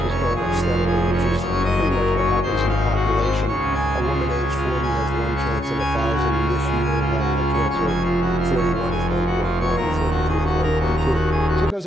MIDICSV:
0, 0, Header, 1, 2, 480
1, 0, Start_track
1, 0, Key_signature, -5, "major"
1, 0, Tempo, 518583
1, 1288, Time_signature, 4, 2, 24, 8
1, 2735, Tempo, 533333
1, 5135, Tempo, 518135
1, 10769, End_track
2, 0, Start_track
2, 0, Title_t, "Pipe organ"
2, 0, Program_c, 0, 19
2, 0, Note_on_c, 0, 29, 79
2, 0, Note_on_c, 0, 41, 77
2, 90, Note_on_c, 0, 73, 74
2, 91, Note_on_c, 0, 61, 64
2, 200, Note_off_c, 0, 61, 0
2, 306, Note_off_c, 0, 73, 0
2, 309, Note_off_c, 0, 29, 0
2, 309, Note_off_c, 0, 41, 0
2, 327, Note_on_c, 0, 29, 73
2, 327, Note_on_c, 0, 41, 71
2, 327, Note_on_c, 0, 68, 73
2, 447, Note_on_c, 0, 61, 62
2, 543, Note_off_c, 0, 68, 0
2, 556, Note_off_c, 0, 61, 0
2, 568, Note_on_c, 0, 77, 74
2, 782, Note_off_c, 0, 77, 0
2, 805, Note_on_c, 0, 68, 76
2, 1020, Note_off_c, 0, 68, 0
2, 1047, Note_on_c, 0, 61, 68
2, 1047, Note_on_c, 0, 73, 79
2, 1154, Note_off_c, 0, 61, 0
2, 1251, Note_off_c, 0, 73, 0
2, 1255, Note_off_c, 0, 29, 0
2, 1255, Note_off_c, 0, 41, 0
2, 1280, Note_on_c, 0, 73, 77
2, 1281, Note_on_c, 0, 30, 87
2, 1282, Note_on_c, 0, 42, 92
2, 1404, Note_on_c, 0, 61, 69
2, 1498, Note_off_c, 0, 73, 0
2, 1513, Note_off_c, 0, 61, 0
2, 1522, Note_on_c, 0, 75, 102
2, 1739, Note_off_c, 0, 75, 0
2, 1765, Note_on_c, 0, 70, 73
2, 1982, Note_off_c, 0, 70, 0
2, 2006, Note_on_c, 0, 73, 78
2, 2007, Note_on_c, 0, 61, 72
2, 2115, Note_off_c, 0, 61, 0
2, 2212, Note_off_c, 0, 73, 0
2, 2218, Note_off_c, 0, 30, 0
2, 2219, Note_off_c, 0, 42, 0
2, 2246, Note_on_c, 0, 72, 69
2, 2247, Note_on_c, 0, 32, 87
2, 2247, Note_on_c, 0, 44, 82
2, 2369, Note_on_c, 0, 60, 68
2, 2464, Note_off_c, 0, 72, 0
2, 2478, Note_off_c, 0, 60, 0
2, 2489, Note_on_c, 0, 77, 90
2, 2708, Note_off_c, 0, 77, 0
2, 2733, Note_on_c, 0, 66, 76
2, 2948, Note_off_c, 0, 66, 0
2, 2970, Note_on_c, 0, 60, 60
2, 2970, Note_on_c, 0, 72, 61
2, 3080, Note_off_c, 0, 60, 0
2, 3177, Note_off_c, 0, 72, 0
2, 3186, Note_off_c, 0, 44, 0
2, 3187, Note_off_c, 0, 32, 0
2, 3209, Note_on_c, 0, 73, 68
2, 3210, Note_on_c, 0, 49, 73
2, 3211, Note_on_c, 0, 37, 73
2, 3330, Note_on_c, 0, 61, 51
2, 3429, Note_off_c, 0, 73, 0
2, 3441, Note_off_c, 0, 61, 0
2, 3449, Note_on_c, 0, 80, 78
2, 3669, Note_off_c, 0, 80, 0
2, 3703, Note_on_c, 0, 65, 56
2, 3918, Note_off_c, 0, 65, 0
2, 3940, Note_on_c, 0, 61, 56
2, 3942, Note_on_c, 0, 73, 56
2, 4049, Note_off_c, 0, 61, 0
2, 4157, Note_off_c, 0, 73, 0
2, 4185, Note_on_c, 0, 56, 48
2, 4186, Note_on_c, 0, 65, 56
2, 4292, Note_off_c, 0, 56, 0
2, 4307, Note_on_c, 0, 61, 50
2, 4399, Note_off_c, 0, 65, 0
2, 4412, Note_off_c, 0, 61, 0
2, 4420, Note_on_c, 0, 80, 56
2, 4634, Note_off_c, 0, 80, 0
2, 4664, Note_on_c, 0, 65, 58
2, 4875, Note_off_c, 0, 65, 0
2, 4897, Note_on_c, 0, 61, 47
2, 4900, Note_on_c, 0, 73, 53
2, 5004, Note_off_c, 0, 61, 0
2, 5096, Note_off_c, 0, 37, 0
2, 5096, Note_off_c, 0, 49, 0
2, 5100, Note_off_c, 0, 73, 0
2, 5132, Note_on_c, 0, 49, 78
2, 5132, Note_on_c, 0, 73, 63
2, 5135, Note_on_c, 0, 37, 75
2, 5277, Note_off_c, 0, 73, 0
2, 5291, Note_on_c, 0, 80, 74
2, 5437, Note_off_c, 0, 80, 0
2, 5453, Note_on_c, 0, 65, 62
2, 5598, Note_off_c, 0, 65, 0
2, 5616, Note_on_c, 0, 66, 57
2, 5753, Note_off_c, 0, 66, 0
2, 5776, Note_on_c, 0, 65, 64
2, 5920, Note_off_c, 0, 65, 0
2, 5935, Note_on_c, 0, 73, 65
2, 6080, Note_off_c, 0, 73, 0
2, 6095, Note_on_c, 0, 65, 66
2, 6096, Note_on_c, 0, 56, 58
2, 6205, Note_off_c, 0, 56, 0
2, 6241, Note_off_c, 0, 65, 0
2, 6261, Note_on_c, 0, 80, 62
2, 6404, Note_off_c, 0, 80, 0
2, 6423, Note_on_c, 0, 65, 64
2, 6565, Note_off_c, 0, 65, 0
2, 6590, Note_on_c, 0, 66, 54
2, 6722, Note_off_c, 0, 66, 0
2, 6748, Note_on_c, 0, 65, 66
2, 6887, Note_off_c, 0, 65, 0
2, 6901, Note_on_c, 0, 73, 60
2, 7021, Note_off_c, 0, 49, 0
2, 7022, Note_off_c, 0, 37, 0
2, 7036, Note_off_c, 0, 73, 0
2, 7059, Note_on_c, 0, 73, 67
2, 7061, Note_on_c, 0, 41, 71
2, 7062, Note_on_c, 0, 29, 80
2, 7201, Note_off_c, 0, 73, 0
2, 7223, Note_on_c, 0, 80, 75
2, 7364, Note_off_c, 0, 80, 0
2, 7382, Note_on_c, 0, 65, 58
2, 7523, Note_off_c, 0, 65, 0
2, 7541, Note_on_c, 0, 66, 59
2, 7676, Note_off_c, 0, 66, 0
2, 7705, Note_on_c, 0, 65, 62
2, 7845, Note_off_c, 0, 65, 0
2, 7863, Note_on_c, 0, 73, 68
2, 8005, Note_off_c, 0, 73, 0
2, 8007, Note_off_c, 0, 41, 0
2, 8009, Note_off_c, 0, 29, 0
2, 8025, Note_on_c, 0, 65, 63
2, 8026, Note_on_c, 0, 41, 63
2, 8028, Note_on_c, 0, 29, 60
2, 8166, Note_off_c, 0, 65, 0
2, 8184, Note_on_c, 0, 80, 60
2, 8326, Note_off_c, 0, 80, 0
2, 8346, Note_on_c, 0, 65, 63
2, 8487, Note_off_c, 0, 65, 0
2, 8509, Note_on_c, 0, 66, 58
2, 8642, Note_off_c, 0, 66, 0
2, 8665, Note_on_c, 0, 65, 65
2, 8806, Note_off_c, 0, 65, 0
2, 8829, Note_on_c, 0, 73, 67
2, 8956, Note_off_c, 0, 41, 0
2, 8957, Note_off_c, 0, 29, 0
2, 8962, Note_off_c, 0, 73, 0
2, 8976, Note_on_c, 0, 39, 77
2, 8977, Note_on_c, 0, 27, 78
2, 8977, Note_on_c, 0, 70, 65
2, 9122, Note_off_c, 0, 70, 0
2, 9138, Note_on_c, 0, 82, 87
2, 9282, Note_off_c, 0, 82, 0
2, 9294, Note_on_c, 0, 66, 65
2, 9440, Note_off_c, 0, 66, 0
2, 9456, Note_on_c, 0, 68, 61
2, 9593, Note_off_c, 0, 68, 0
2, 9612, Note_on_c, 0, 66, 67
2, 9757, Note_off_c, 0, 66, 0
2, 9776, Note_on_c, 0, 70, 69
2, 9919, Note_off_c, 0, 70, 0
2, 9935, Note_on_c, 0, 66, 68
2, 9937, Note_on_c, 0, 46, 62
2, 10044, Note_off_c, 0, 46, 0
2, 10079, Note_off_c, 0, 66, 0
2, 10091, Note_on_c, 0, 82, 65
2, 10236, Note_off_c, 0, 82, 0
2, 10248, Note_on_c, 0, 66, 66
2, 10394, Note_off_c, 0, 66, 0
2, 10409, Note_on_c, 0, 68, 60
2, 10547, Note_off_c, 0, 68, 0
2, 10569, Note_on_c, 0, 66, 70
2, 10714, Note_off_c, 0, 66, 0
2, 10732, Note_on_c, 0, 70, 71
2, 10769, Note_off_c, 0, 27, 0
2, 10769, Note_off_c, 0, 39, 0
2, 10769, Note_off_c, 0, 70, 0
2, 10769, End_track
0, 0, End_of_file